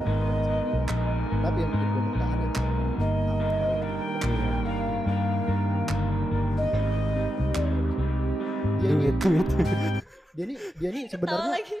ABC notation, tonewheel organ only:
X:1
M:4/4
L:1/8
Q:"Swing 16ths" 1/4=72
K:Ablyd
V:1 name="Tonewheel organ"
[A,B,_CEB]6- [A,B,CEB] [G,B,EB]- | [G,B,EB]8 | [A,CEG]8 |]